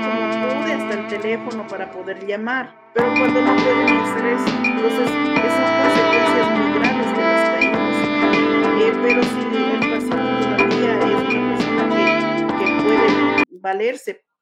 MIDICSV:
0, 0, Header, 1, 7, 480
1, 0, Start_track
1, 0, Key_signature, 0, "minor"
1, 0, Tempo, 594059
1, 496, Time_signature, 4, 2, 24, 8
1, 10856, End_track
2, 0, Start_track
2, 0, Title_t, "Cello"
2, 0, Program_c, 0, 42
2, 0, Note_on_c, 0, 57, 79
2, 1421, Note_off_c, 0, 57, 0
2, 2412, Note_on_c, 0, 62, 91
2, 3341, Note_off_c, 0, 62, 0
2, 3375, Note_on_c, 0, 59, 83
2, 3854, Note_on_c, 0, 60, 89
2, 3866, Note_off_c, 0, 59, 0
2, 4093, Note_on_c, 0, 62, 86
2, 4105, Note_off_c, 0, 60, 0
2, 4336, Note_on_c, 0, 64, 104
2, 4348, Note_off_c, 0, 62, 0
2, 5295, Note_on_c, 0, 62, 92
2, 5307, Note_off_c, 0, 64, 0
2, 5536, Note_on_c, 0, 60, 88
2, 5548, Note_off_c, 0, 62, 0
2, 5775, Note_on_c, 0, 64, 107
2, 5787, Note_off_c, 0, 60, 0
2, 6157, Note_off_c, 0, 64, 0
2, 6254, Note_on_c, 0, 62, 102
2, 7167, Note_on_c, 0, 60, 69
2, 7179, Note_off_c, 0, 62, 0
2, 7216, Note_on_c, 0, 59, 95
2, 7228, Note_off_c, 0, 60, 0
2, 7696, Note_off_c, 0, 59, 0
2, 7699, Note_on_c, 0, 60, 91
2, 7921, Note_off_c, 0, 60, 0
2, 7937, Note_on_c, 0, 62, 82
2, 8045, Note_off_c, 0, 62, 0
2, 8179, Note_on_c, 0, 60, 93
2, 8625, Note_off_c, 0, 60, 0
2, 8660, Note_on_c, 0, 59, 84
2, 8881, Note_off_c, 0, 59, 0
2, 8901, Note_on_c, 0, 60, 88
2, 9135, Note_on_c, 0, 59, 93
2, 9147, Note_off_c, 0, 60, 0
2, 9378, Note_on_c, 0, 62, 83
2, 9390, Note_off_c, 0, 59, 0
2, 9614, Note_off_c, 0, 62, 0
2, 9619, Note_on_c, 0, 64, 100
2, 9972, Note_off_c, 0, 64, 0
2, 10103, Note_on_c, 0, 62, 97
2, 10856, Note_off_c, 0, 62, 0
2, 10856, End_track
3, 0, Start_track
3, 0, Title_t, "Steel tongue drum"
3, 0, Program_c, 1, 114
3, 2416, Note_on_c, 1, 57, 84
3, 2783, Note_off_c, 1, 57, 0
3, 2798, Note_on_c, 1, 67, 93
3, 2886, Note_off_c, 1, 67, 0
3, 3137, Note_on_c, 1, 55, 76
3, 3270, Note_off_c, 1, 55, 0
3, 3518, Note_on_c, 1, 60, 75
3, 3607, Note_off_c, 1, 60, 0
3, 3615, Note_on_c, 1, 57, 95
3, 3742, Note_off_c, 1, 57, 0
3, 3757, Note_on_c, 1, 60, 79
3, 3851, Note_off_c, 1, 60, 0
3, 3854, Note_on_c, 1, 69, 77
3, 3935, Note_off_c, 1, 69, 0
3, 4234, Note_on_c, 1, 60, 107
3, 4324, Note_off_c, 1, 60, 0
3, 4333, Note_on_c, 1, 57, 82
3, 4701, Note_off_c, 1, 57, 0
3, 4714, Note_on_c, 1, 67, 98
3, 4805, Note_off_c, 1, 67, 0
3, 4813, Note_on_c, 1, 69, 82
3, 4895, Note_off_c, 1, 69, 0
3, 5053, Note_on_c, 1, 55, 76
3, 5189, Note_off_c, 1, 55, 0
3, 5434, Note_on_c, 1, 60, 80
3, 5524, Note_off_c, 1, 60, 0
3, 5533, Note_on_c, 1, 57, 98
3, 5662, Note_off_c, 1, 57, 0
3, 5674, Note_on_c, 1, 60, 73
3, 5770, Note_off_c, 1, 60, 0
3, 5773, Note_on_c, 1, 69, 79
3, 5855, Note_off_c, 1, 69, 0
3, 6155, Note_on_c, 1, 60, 110
3, 6245, Note_off_c, 1, 60, 0
3, 6254, Note_on_c, 1, 57, 77
3, 6622, Note_off_c, 1, 57, 0
3, 6637, Note_on_c, 1, 67, 103
3, 6726, Note_off_c, 1, 67, 0
3, 6734, Note_on_c, 1, 69, 83
3, 6815, Note_off_c, 1, 69, 0
3, 6976, Note_on_c, 1, 55, 76
3, 7110, Note_off_c, 1, 55, 0
3, 7355, Note_on_c, 1, 59, 79
3, 7445, Note_off_c, 1, 59, 0
3, 7455, Note_on_c, 1, 57, 98
3, 7582, Note_off_c, 1, 57, 0
3, 7594, Note_on_c, 1, 59, 82
3, 7689, Note_off_c, 1, 59, 0
3, 7695, Note_on_c, 1, 69, 79
3, 7776, Note_off_c, 1, 69, 0
3, 8074, Note_on_c, 1, 59, 107
3, 8165, Note_off_c, 1, 59, 0
3, 8176, Note_on_c, 1, 57, 81
3, 8543, Note_off_c, 1, 57, 0
3, 8555, Note_on_c, 1, 67, 103
3, 8645, Note_off_c, 1, 67, 0
3, 8896, Note_on_c, 1, 55, 73
3, 9030, Note_off_c, 1, 55, 0
3, 9276, Note_on_c, 1, 59, 74
3, 9365, Note_off_c, 1, 59, 0
3, 9376, Note_on_c, 1, 59, 69
3, 9503, Note_off_c, 1, 59, 0
3, 9516, Note_on_c, 1, 57, 102
3, 9611, Note_off_c, 1, 57, 0
3, 9616, Note_on_c, 1, 62, 80
3, 9750, Note_off_c, 1, 62, 0
3, 9996, Note_on_c, 1, 64, 107
3, 10090, Note_off_c, 1, 64, 0
3, 10094, Note_on_c, 1, 57, 78
3, 10462, Note_off_c, 1, 57, 0
3, 10475, Note_on_c, 1, 67, 102
3, 10565, Note_off_c, 1, 67, 0
3, 10574, Note_on_c, 1, 69, 81
3, 10655, Note_off_c, 1, 69, 0
3, 10815, Note_on_c, 1, 55, 79
3, 10856, Note_off_c, 1, 55, 0
3, 10856, End_track
4, 0, Start_track
4, 0, Title_t, "Ambient pad"
4, 0, Program_c, 2, 92
4, 0, Note_on_c, 2, 48, 69
4, 0, Note_on_c, 2, 57, 64
4, 0, Note_on_c, 2, 64, 76
4, 1422, Note_off_c, 2, 57, 0
4, 1427, Note_off_c, 2, 48, 0
4, 1427, Note_off_c, 2, 64, 0
4, 10856, End_track
5, 0, Start_track
5, 0, Title_t, "Felt piano"
5, 0, Program_c, 3, 0
5, 0, Control_c, 3, 64, 127
5, 0, Note_on_c, 3, 48, 67
5, 0, Note_on_c, 3, 55, 60
5, 0, Note_on_c, 3, 57, 65
5, 0, Note_on_c, 3, 64, 81
5, 2383, Note_off_c, 3, 48, 0
5, 2389, Note_off_c, 3, 55, 0
5, 2394, Note_off_c, 3, 57, 0
5, 2399, Note_off_c, 3, 64, 0
5, 2408, Note_on_c, 3, 48, 74
5, 2412, Note_on_c, 3, 55, 74
5, 2418, Note_on_c, 3, 59, 74
5, 2424, Note_on_c, 3, 62, 88
5, 2427, Control_c, 3, 64, 0
5, 2551, Control_c, 3, 64, 127
5, 2759, Note_off_c, 3, 48, 0
5, 2761, Note_off_c, 3, 55, 0
5, 2764, Note_off_c, 3, 59, 0
5, 2767, Note_off_c, 3, 62, 0
5, 2791, Note_on_c, 3, 48, 92
5, 2795, Note_on_c, 3, 55, 86
5, 2801, Note_on_c, 3, 59, 89
5, 2806, Note_on_c, 3, 62, 102
5, 3109, Note_off_c, 3, 48, 0
5, 3111, Note_off_c, 3, 55, 0
5, 3114, Note_off_c, 3, 59, 0
5, 3117, Note_off_c, 3, 62, 0
5, 3129, Note_on_c, 3, 48, 87
5, 3135, Note_on_c, 3, 55, 81
5, 3139, Note_on_c, 3, 59, 82
5, 3146, Note_on_c, 3, 62, 92
5, 3248, Note_off_c, 3, 48, 0
5, 3251, Note_off_c, 3, 55, 0
5, 3253, Note_off_c, 3, 59, 0
5, 3256, Note_off_c, 3, 62, 0
5, 4331, Note_on_c, 3, 48, 87
5, 4337, Note_on_c, 3, 55, 80
5, 4343, Note_on_c, 3, 71, 75
5, 4349, Note_on_c, 3, 62, 87
5, 4681, Note_off_c, 3, 48, 0
5, 4684, Note_off_c, 3, 55, 0
5, 4687, Note_off_c, 3, 71, 0
5, 4690, Note_off_c, 3, 62, 0
5, 4711, Note_on_c, 3, 48, 96
5, 4716, Note_on_c, 3, 55, 88
5, 4721, Note_on_c, 3, 71, 86
5, 4727, Note_on_c, 3, 62, 105
5, 5029, Note_off_c, 3, 48, 0
5, 5032, Note_off_c, 3, 55, 0
5, 5034, Note_off_c, 3, 71, 0
5, 5037, Note_off_c, 3, 62, 0
5, 5051, Note_on_c, 3, 48, 87
5, 5056, Note_on_c, 3, 55, 81
5, 5059, Note_on_c, 3, 59, 84
5, 5066, Note_on_c, 3, 62, 104
5, 5169, Note_off_c, 3, 48, 0
5, 5172, Note_off_c, 3, 55, 0
5, 5173, Note_off_c, 3, 59, 0
5, 5176, Note_off_c, 3, 62, 0
5, 6246, Note_on_c, 3, 50, 77
5, 6252, Note_on_c, 3, 55, 81
5, 6257, Note_on_c, 3, 59, 78
5, 6263, Note_on_c, 3, 64, 94
5, 6264, Control_c, 3, 64, 0
5, 6394, Control_c, 3, 64, 127
5, 6598, Note_off_c, 3, 50, 0
5, 6601, Note_off_c, 3, 55, 0
5, 6604, Note_off_c, 3, 59, 0
5, 6607, Note_off_c, 3, 64, 0
5, 6632, Note_on_c, 3, 50, 92
5, 6636, Note_on_c, 3, 55, 88
5, 6642, Note_on_c, 3, 59, 87
5, 6647, Note_on_c, 3, 64, 110
5, 6949, Note_off_c, 3, 50, 0
5, 6952, Note_off_c, 3, 55, 0
5, 6955, Note_off_c, 3, 59, 0
5, 6957, Note_off_c, 3, 64, 0
5, 6969, Note_on_c, 3, 50, 86
5, 6973, Note_on_c, 3, 55, 82
5, 6980, Note_on_c, 3, 59, 85
5, 6985, Note_on_c, 3, 64, 102
5, 7088, Note_off_c, 3, 50, 0
5, 7090, Note_off_c, 3, 55, 0
5, 7094, Note_off_c, 3, 59, 0
5, 7096, Note_off_c, 3, 64, 0
5, 8168, Note_on_c, 3, 50, 85
5, 8174, Note_on_c, 3, 55, 70
5, 8179, Note_on_c, 3, 71, 74
5, 8184, Note_on_c, 3, 64, 94
5, 8519, Note_off_c, 3, 50, 0
5, 8522, Note_off_c, 3, 55, 0
5, 8525, Note_off_c, 3, 71, 0
5, 8527, Note_off_c, 3, 64, 0
5, 8549, Note_on_c, 3, 50, 98
5, 8554, Note_on_c, 3, 55, 88
5, 8560, Note_on_c, 3, 59, 86
5, 8564, Note_on_c, 3, 64, 98
5, 8868, Note_off_c, 3, 50, 0
5, 8870, Note_off_c, 3, 55, 0
5, 8873, Note_off_c, 3, 59, 0
5, 8876, Note_off_c, 3, 64, 0
5, 8886, Note_on_c, 3, 50, 89
5, 8891, Note_on_c, 3, 55, 83
5, 8896, Note_on_c, 3, 59, 81
5, 8902, Note_on_c, 3, 64, 93
5, 9006, Note_off_c, 3, 50, 0
5, 9009, Note_off_c, 3, 55, 0
5, 9012, Note_off_c, 3, 59, 0
5, 9014, Note_off_c, 3, 64, 0
5, 9502, Note_on_c, 3, 50, 79
5, 9512, Note_on_c, 3, 55, 75
5, 9523, Note_on_c, 3, 59, 73
5, 9533, Note_on_c, 3, 64, 92
5, 10065, Note_off_c, 3, 50, 0
5, 10070, Note_off_c, 3, 55, 0
5, 10075, Note_off_c, 3, 59, 0
5, 10080, Note_off_c, 3, 64, 0
5, 10087, Note_on_c, 3, 48, 82
5, 10094, Note_on_c, 3, 55, 69
5, 10098, Note_on_c, 3, 59, 75
5, 10104, Note_on_c, 3, 62, 88
5, 10105, Control_c, 3, 64, 0
5, 10227, Control_c, 3, 64, 127
5, 10439, Note_off_c, 3, 48, 0
5, 10442, Note_off_c, 3, 55, 0
5, 10444, Note_off_c, 3, 59, 0
5, 10447, Note_off_c, 3, 62, 0
5, 10469, Note_on_c, 3, 48, 97
5, 10474, Note_on_c, 3, 55, 91
5, 10480, Note_on_c, 3, 59, 88
5, 10484, Note_on_c, 3, 62, 105
5, 10788, Note_off_c, 3, 48, 0
5, 10791, Note_off_c, 3, 55, 0
5, 10793, Note_off_c, 3, 59, 0
5, 10796, Note_off_c, 3, 62, 0
5, 10808, Note_on_c, 3, 48, 88
5, 10811, Note_on_c, 3, 55, 81
5, 10818, Note_on_c, 3, 59, 80
5, 10823, Note_on_c, 3, 62, 96
5, 10856, Note_off_c, 3, 48, 0
5, 10856, Note_off_c, 3, 55, 0
5, 10856, Note_off_c, 3, 59, 0
5, 10856, Note_off_c, 3, 62, 0
5, 10856, End_track
6, 0, Start_track
6, 0, Title_t, "Upright bass"
6, 0, Program_c, 4, 32
6, 2414, Note_on_c, 4, 33, 96
6, 3322, Note_off_c, 4, 33, 0
6, 3617, Note_on_c, 4, 33, 94
6, 3710, Note_off_c, 4, 33, 0
6, 4095, Note_on_c, 4, 36, 73
6, 4269, Note_off_c, 4, 36, 0
6, 4334, Note_on_c, 4, 33, 103
6, 5242, Note_off_c, 4, 33, 0
6, 5295, Note_on_c, 4, 28, 101
6, 5601, Note_off_c, 4, 28, 0
6, 5675, Note_on_c, 4, 31, 78
6, 6202, Note_off_c, 4, 31, 0
6, 6253, Note_on_c, 4, 28, 100
6, 7161, Note_off_c, 4, 28, 0
6, 7454, Note_on_c, 4, 28, 94
6, 7549, Note_off_c, 4, 28, 0
6, 7935, Note_on_c, 4, 31, 73
6, 8109, Note_off_c, 4, 31, 0
6, 8174, Note_on_c, 4, 28, 106
6, 9082, Note_off_c, 4, 28, 0
6, 9138, Note_on_c, 4, 35, 102
6, 9442, Note_off_c, 4, 35, 0
6, 9518, Note_on_c, 4, 38, 80
6, 10044, Note_off_c, 4, 38, 0
6, 10095, Note_on_c, 4, 33, 100
6, 10856, Note_off_c, 4, 33, 0
6, 10856, End_track
7, 0, Start_track
7, 0, Title_t, "Drums"
7, 21, Note_on_c, 9, 69, 29
7, 102, Note_off_c, 9, 69, 0
7, 260, Note_on_c, 9, 69, 69
7, 341, Note_off_c, 9, 69, 0
7, 402, Note_on_c, 9, 69, 36
7, 483, Note_off_c, 9, 69, 0
7, 500, Note_on_c, 9, 69, 29
7, 581, Note_off_c, 9, 69, 0
7, 739, Note_on_c, 9, 69, 62
7, 820, Note_off_c, 9, 69, 0
7, 882, Note_on_c, 9, 69, 42
7, 963, Note_off_c, 9, 69, 0
7, 981, Note_on_c, 9, 69, 28
7, 1062, Note_off_c, 9, 69, 0
7, 1220, Note_on_c, 9, 69, 66
7, 1301, Note_off_c, 9, 69, 0
7, 1362, Note_on_c, 9, 69, 38
7, 1443, Note_off_c, 9, 69, 0
7, 2415, Note_on_c, 9, 36, 123
7, 2421, Note_on_c, 9, 69, 31
7, 2496, Note_off_c, 9, 36, 0
7, 2502, Note_off_c, 9, 69, 0
7, 2553, Note_on_c, 9, 75, 85
7, 2634, Note_off_c, 9, 75, 0
7, 2655, Note_on_c, 9, 36, 105
7, 2659, Note_on_c, 9, 69, 71
7, 2736, Note_off_c, 9, 36, 0
7, 2740, Note_off_c, 9, 69, 0
7, 2801, Note_on_c, 9, 69, 47
7, 2882, Note_off_c, 9, 69, 0
7, 2892, Note_on_c, 9, 38, 75
7, 2900, Note_on_c, 9, 69, 30
7, 2973, Note_off_c, 9, 38, 0
7, 2980, Note_off_c, 9, 69, 0
7, 3132, Note_on_c, 9, 75, 80
7, 3139, Note_on_c, 9, 69, 72
7, 3212, Note_off_c, 9, 75, 0
7, 3220, Note_off_c, 9, 69, 0
7, 3280, Note_on_c, 9, 69, 44
7, 3361, Note_off_c, 9, 69, 0
7, 3378, Note_on_c, 9, 69, 32
7, 3459, Note_off_c, 9, 69, 0
7, 3611, Note_on_c, 9, 38, 79
7, 3615, Note_on_c, 9, 36, 65
7, 3618, Note_on_c, 9, 69, 85
7, 3691, Note_off_c, 9, 38, 0
7, 3696, Note_off_c, 9, 36, 0
7, 3698, Note_off_c, 9, 69, 0
7, 3752, Note_on_c, 9, 75, 80
7, 3759, Note_on_c, 9, 69, 46
7, 3833, Note_off_c, 9, 75, 0
7, 3840, Note_off_c, 9, 69, 0
7, 3858, Note_on_c, 9, 69, 33
7, 3938, Note_off_c, 9, 69, 0
7, 4095, Note_on_c, 9, 36, 106
7, 4099, Note_on_c, 9, 69, 81
7, 4176, Note_off_c, 9, 36, 0
7, 4179, Note_off_c, 9, 69, 0
7, 4240, Note_on_c, 9, 69, 47
7, 4321, Note_off_c, 9, 69, 0
7, 4333, Note_on_c, 9, 75, 71
7, 4335, Note_on_c, 9, 36, 126
7, 4340, Note_on_c, 9, 69, 36
7, 4414, Note_off_c, 9, 75, 0
7, 4416, Note_off_c, 9, 36, 0
7, 4421, Note_off_c, 9, 69, 0
7, 4578, Note_on_c, 9, 69, 81
7, 4659, Note_off_c, 9, 69, 0
7, 4719, Note_on_c, 9, 69, 47
7, 4800, Note_off_c, 9, 69, 0
7, 4810, Note_on_c, 9, 38, 78
7, 4817, Note_on_c, 9, 69, 31
7, 4891, Note_off_c, 9, 38, 0
7, 4898, Note_off_c, 9, 69, 0
7, 4951, Note_on_c, 9, 75, 75
7, 5032, Note_off_c, 9, 75, 0
7, 5058, Note_on_c, 9, 69, 81
7, 5139, Note_off_c, 9, 69, 0
7, 5195, Note_on_c, 9, 36, 109
7, 5199, Note_on_c, 9, 69, 46
7, 5276, Note_off_c, 9, 36, 0
7, 5280, Note_off_c, 9, 69, 0
7, 5298, Note_on_c, 9, 69, 33
7, 5379, Note_off_c, 9, 69, 0
7, 5529, Note_on_c, 9, 38, 85
7, 5529, Note_on_c, 9, 75, 86
7, 5536, Note_on_c, 9, 69, 86
7, 5610, Note_off_c, 9, 38, 0
7, 5610, Note_off_c, 9, 75, 0
7, 5617, Note_off_c, 9, 69, 0
7, 5678, Note_on_c, 9, 69, 45
7, 5759, Note_off_c, 9, 69, 0
7, 5777, Note_on_c, 9, 69, 36
7, 5858, Note_off_c, 9, 69, 0
7, 6019, Note_on_c, 9, 69, 74
7, 6099, Note_off_c, 9, 69, 0
7, 6153, Note_on_c, 9, 75, 83
7, 6160, Note_on_c, 9, 69, 50
7, 6233, Note_off_c, 9, 75, 0
7, 6241, Note_off_c, 9, 69, 0
7, 6253, Note_on_c, 9, 36, 122
7, 6260, Note_on_c, 9, 69, 33
7, 6334, Note_off_c, 9, 36, 0
7, 6341, Note_off_c, 9, 69, 0
7, 6493, Note_on_c, 9, 36, 114
7, 6499, Note_on_c, 9, 69, 79
7, 6574, Note_off_c, 9, 36, 0
7, 6580, Note_off_c, 9, 69, 0
7, 6639, Note_on_c, 9, 69, 51
7, 6720, Note_off_c, 9, 69, 0
7, 6732, Note_on_c, 9, 38, 76
7, 6732, Note_on_c, 9, 75, 73
7, 6739, Note_on_c, 9, 69, 31
7, 6812, Note_off_c, 9, 38, 0
7, 6812, Note_off_c, 9, 75, 0
7, 6820, Note_off_c, 9, 69, 0
7, 6977, Note_on_c, 9, 69, 79
7, 7058, Note_off_c, 9, 69, 0
7, 7119, Note_on_c, 9, 69, 47
7, 7200, Note_off_c, 9, 69, 0
7, 7218, Note_on_c, 9, 69, 32
7, 7299, Note_off_c, 9, 69, 0
7, 7351, Note_on_c, 9, 75, 75
7, 7432, Note_off_c, 9, 75, 0
7, 7453, Note_on_c, 9, 36, 68
7, 7453, Note_on_c, 9, 38, 83
7, 7460, Note_on_c, 9, 69, 82
7, 7534, Note_off_c, 9, 36, 0
7, 7534, Note_off_c, 9, 38, 0
7, 7541, Note_off_c, 9, 69, 0
7, 7601, Note_on_c, 9, 69, 45
7, 7681, Note_off_c, 9, 69, 0
7, 7701, Note_on_c, 9, 69, 36
7, 7782, Note_off_c, 9, 69, 0
7, 7933, Note_on_c, 9, 36, 120
7, 7934, Note_on_c, 9, 75, 74
7, 7941, Note_on_c, 9, 69, 87
7, 8014, Note_off_c, 9, 36, 0
7, 8014, Note_off_c, 9, 75, 0
7, 8022, Note_off_c, 9, 69, 0
7, 8079, Note_on_c, 9, 69, 47
7, 8160, Note_off_c, 9, 69, 0
7, 8174, Note_on_c, 9, 36, 127
7, 8180, Note_on_c, 9, 69, 35
7, 8254, Note_off_c, 9, 36, 0
7, 8261, Note_off_c, 9, 69, 0
7, 8420, Note_on_c, 9, 69, 82
7, 8500, Note_off_c, 9, 69, 0
7, 8554, Note_on_c, 9, 75, 81
7, 8561, Note_on_c, 9, 69, 48
7, 8634, Note_off_c, 9, 75, 0
7, 8642, Note_off_c, 9, 69, 0
7, 8653, Note_on_c, 9, 38, 77
7, 8661, Note_on_c, 9, 69, 35
7, 8734, Note_off_c, 9, 38, 0
7, 8741, Note_off_c, 9, 69, 0
7, 8898, Note_on_c, 9, 69, 81
7, 8979, Note_off_c, 9, 69, 0
7, 9035, Note_on_c, 9, 36, 105
7, 9041, Note_on_c, 9, 69, 46
7, 9116, Note_off_c, 9, 36, 0
7, 9122, Note_off_c, 9, 69, 0
7, 9132, Note_on_c, 9, 75, 68
7, 9139, Note_on_c, 9, 69, 32
7, 9213, Note_off_c, 9, 75, 0
7, 9220, Note_off_c, 9, 69, 0
7, 9372, Note_on_c, 9, 38, 77
7, 9379, Note_on_c, 9, 69, 85
7, 9453, Note_off_c, 9, 38, 0
7, 9460, Note_off_c, 9, 69, 0
7, 9520, Note_on_c, 9, 69, 46
7, 9601, Note_off_c, 9, 69, 0
7, 9619, Note_on_c, 9, 69, 37
7, 9700, Note_off_c, 9, 69, 0
7, 9752, Note_on_c, 9, 75, 70
7, 9833, Note_off_c, 9, 75, 0
7, 9858, Note_on_c, 9, 69, 74
7, 9939, Note_off_c, 9, 69, 0
7, 10000, Note_on_c, 9, 69, 47
7, 10081, Note_off_c, 9, 69, 0
7, 10094, Note_on_c, 9, 36, 122
7, 10098, Note_on_c, 9, 69, 32
7, 10175, Note_off_c, 9, 36, 0
7, 10179, Note_off_c, 9, 69, 0
7, 10233, Note_on_c, 9, 75, 71
7, 10314, Note_off_c, 9, 75, 0
7, 10334, Note_on_c, 9, 36, 113
7, 10338, Note_on_c, 9, 69, 75
7, 10415, Note_off_c, 9, 36, 0
7, 10419, Note_off_c, 9, 69, 0
7, 10479, Note_on_c, 9, 69, 44
7, 10560, Note_off_c, 9, 69, 0
7, 10570, Note_on_c, 9, 38, 70
7, 10578, Note_on_c, 9, 69, 32
7, 10651, Note_off_c, 9, 38, 0
7, 10658, Note_off_c, 9, 69, 0
7, 10810, Note_on_c, 9, 75, 76
7, 10817, Note_on_c, 9, 69, 74
7, 10856, Note_off_c, 9, 69, 0
7, 10856, Note_off_c, 9, 75, 0
7, 10856, End_track
0, 0, End_of_file